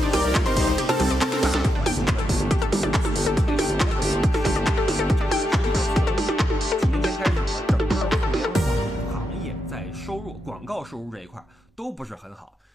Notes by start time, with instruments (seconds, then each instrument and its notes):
Already playing: string section C3 C4 D#4 G4
0.03 synth arpeggio sound D4
0.13 analog synth bass C2, supersaw synth A#4 D5, synth arpeggio sound G5, grand piano D6, open hi-hat, ride, percussion blips
0.24 analog synth bass C2, closed hi-hat
0.35 synth arpeggio sound F4, kick, clap, closed hi-hat, ride
0.46 supersaw synth D#4 C5, synth arpeggio sound A#4, grand piano C6, closed hi-hat
0.57 analog synth bass C2, kick, open hi-hat, ride
0.67 analog synth bass C2, closed hi-hat
0.78 synth arpeggio sound G4, closed hi-hat, ride
0.89 supersaw synth C4 A4, synth arpeggio sound A#4, grand piano A5, closed hi-hat, percussion blips
1.00 analog synth bass C2, synth arpeggio sound G3, clap, open hi-hat, ride, percussion blips
1.11 analog synth bass C2, synth arpeggio sound D5, closed hi-hat
1.21 supersaw synth C4 A4, synth arpeggio sound A#4, grand piano A5, clap, closed hi-hat, ride
1.32 synth arpeggio sound A#4, snare, closed hi-hat
1.43 analog synth bass C2, snare, open hi-hat, ride, percussion blips
1.54 analog synth bass C2, synth arpeggio sound A4, snare
1.64 string section A3 D4 G4, synth arpeggio sound G4, kick, closed hi-hat, impact
1.75 synth arpeggio sound D4
1.86 analog synth bass G1, synth arpeggio sound G5, open hi-hat, percussion blips
1.97 analog synth bass G1, closed hi-hat
2.08 synth arpeggio sound F4, kick, clap, closed hi-hat
2.18 synth arpeggio sound A4, closed hi-hat
2.29 analog synth bass G1, kick, open hi-hat
2.40 analog synth bass G1, closed hi-hat
2.51 synth arpeggio sound G4, kick, closed hi-hat
2.62 synth arpeggio sound A4, closed hi-hat
2.72 analog synth bass G1, synth arpeggio sound G3, open hi-hat, percussion blips
2.83 analog synth bass G1, synth arpeggio sound D5, closed hi-hat, percussion blips
2.94 synth arpeggio sound A4, kick, clap, closed hi-hat
3.05 synth arpeggio sound A4, percussion blips
3.16 analog synth bass G1, open hi-hat
3.26 analog synth bass G1, synth arpeggio sound A4, closed hi-hat
3.37 synth arpeggio sound G4, kick, closed hi-hat
3.48 synth arpeggio sound D4
3.59 analog synth bass G1, synth arpeggio sound G5, open hi-hat, percussion blips
3.69 analog synth bass G1, closed hi-hat
3.80 synth arpeggio sound F4, kick, clap, closed hi-hat
3.91 synth arpeggio sound A4, closed hi-hat
4.02 analog synth bass G1, open hi-hat
4.13 analog synth bass G1, closed hi-hat
4.23 synth arpeggio sound G4, kick, closed hi-hat
4.34 synth arpeggio sound A4, closed hi-hat, percussion blips
4.45 analog synth bass G1, synth arpeggio sound G3, kick, clap, open hi-hat, percussion blips
4.56 analog synth bass G1, synth arpeggio sound D5, closed hi-hat
4.67 synth arpeggio sound A4, kick, clap, closed hi-hat
4.77 synth arpeggio sound A4
4.88 analog synth bass G1, open hi-hat, percussion blips
4.99 analog synth bass G1, synth arpeggio sound A4, closed hi-hat
5.10 synth arpeggio sound G4, kick, closed hi-hat
5.21 synth arpeggio sound D4
5.31 synth arpeggio sound G5, open hi-hat, percussion blips
5.42 closed hi-hat
5.53 synth arpeggio sound F4, kick, clap, closed hi-hat
5.64 synth arpeggio sound A4, closed hi-hat
5.75 kick, open hi-hat
5.85 closed hi-hat
5.96 synth arpeggio sound G4, kick, closed hi-hat
6.07 synth arpeggio sound A4, closed hi-hat
6.18 synth arpeggio sound G3, open hi-hat, percussion blips
6.29 synth arpeggio sound D5, closed hi-hat, percussion blips
6.39 synth arpeggio sound A4, kick, clap, closed hi-hat
6.50 synth arpeggio sound A4, percussion blips
6.61 open hi-hat
6.72 synth arpeggio sound A4
6.82 synth arpeggio sound G4, kick, closed hi-hat
6.93 synth arpeggio sound D4
7.04 synth arpeggio sound G5, open hi-hat, percussion blips
7.15 closed hi-hat
7.26 synth arpeggio sound F4, kick, clap, closed hi-hat
7.36 synth arpeggio sound A4, closed hi-hat
7.47 open hi-hat
7.58 closed hi-hat
7.69 synth arpeggio sound G4, kick, closed hi-hat
7.80 synth arpeggio sound A4, closed hi-hat, percussion blips
7.90 synth arpeggio sound G3, kick, clap, open hi-hat, percussion blips
8.01 synth arpeggio sound D5
8.12 synth arpeggio sound A4, kick, clap, closed hi-hat
8.23 synth arpeggio sound A4
8.34 open hi-hat, percussion blips
8.44 synth arpeggio sound A4, closed hi-hat
8.55 analog synth bass G1, string section G3 G4 A#4 D5, synth arpeggio sound G4, supersaw synth A#4, kick, floor tom, open hi-hat, impact